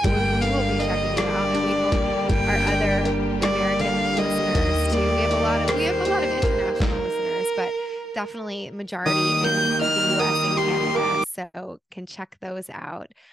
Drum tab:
HH |xxxxxx|xxxxxx|xxxxxx|------|
SD |---r--|---r--|---r--|o-----|
BD |o----o|o-----|o----o|o-----|

HH |------|
SD |------|
BD |------|